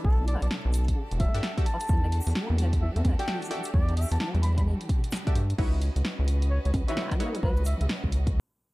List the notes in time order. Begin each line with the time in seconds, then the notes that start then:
Already playing: C#4 D4 E4 A4
0.04 B1 A4, kick
0.27 D5, open hi-hat
0.42 B1 D5, closed hi-hat
0.51 snare
0.65 B1
0.74 open hi-hat
0.88 kick, closed hi-hat
0.97 D4 F#4 G4
1.11 E1, closed hi-hat
1.20 E5, kick, open hi-hat
1.34 G2 F#4 G4 A4 D5 E5, closed hi-hat
1.43 snare
1.58 F#4 G4 A4 D5 E5, kick, closed hi-hat
1.66 A5, cross-stick, open hi-hat
1.81 closed hi-hat
1.89 E2, kick
2.12 open hi-hat
2.27 E2, closed hi-hat
2.35 snare
2.50 E2
2.58 open hi-hat
2.73 kick, closed hi-hat
2.82 E5
2.96 E2 E5, closed hi-hat
3.05 E2, kick, open hi-hat, high conga
3.19 F#4 G4 A4 D5 E5 G5, closed hi-hat
3.28 F#4 G4 A4 D5 E5, snare
3.42 closed hi-hat
3.51 F#4 G4 A4 D5 E5, cross-stick, open hi-hat
3.65 closed hi-hat
3.74 E2 D5, kick
3.89 closed hi-hat
3.97 E5, open hi-hat
4.11 E2 A5, cross-stick, closed hi-hat
4.20 A5, snare
4.34 E2, closed hi-hat
4.43 B5, open hi-hat
4.58 B5, kick, closed hi-hat
4.81 closed hi-hat
4.89 kick, open hi-hat
5.04 closed hi-hat
5.12 snare
5.27 F#4 G4 A4 D5 E5, kick, closed hi-hat
5.35 G2, cross-stick, open hi-hat
5.50 closed hi-hat
5.58 C#2 C#4 D#4 E4 F#4 B4 C#5 D#5, kick, crash
5.82 open hi-hat
5.96 C#2, closed hi-hat
6.05 snare
6.19 C#2
6.28 open hi-hat
6.42 closed hi-hat
6.51 C#5
6.65 C#2 C#5, closed hi-hat
6.74 C#2, kick, open hi-hat, high conga
6.88 D#4 E4 F#4 B4 C#5 E5, closed hi-hat
6.97 D#4 E4 F#4 B4 C#5, snare
7.11 kick, closed hi-hat
7.20 D#4 E4 F#4 B4 C#5, cross-stick, open hi-hat
7.35 closed hi-hat
7.43 C#2 B4, kick
7.66 E5, open hi-hat
7.80 C#2 E5, closed hi-hat
7.89 snare
8.04 C#2, kick
8.12 open hi-hat
8.27 kick, closed hi-hat
8.35 C#5